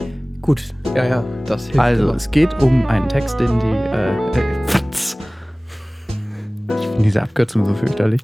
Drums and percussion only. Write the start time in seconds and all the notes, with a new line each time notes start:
0.85 snare, hi-hat pedal
1.45 snare
1.72 brush sweep, snare
2.32 kick
2.59 snare, hi-hat pedal
3.20 snare
3.46 brush sweep, snare
4.33 snare, hi-hat pedal
5.20 brush sweep, snare
6.09 snare, hi-hat pedal
6.70 snare
6.98 brush sweep, snare
7.86 snare, hi-hat pedal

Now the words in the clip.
Gut, ja, ja, das hilft. Also, immer. es geht um einen Text, den die äh, äh. Ich finde diese Abkürzung so fürchterlich.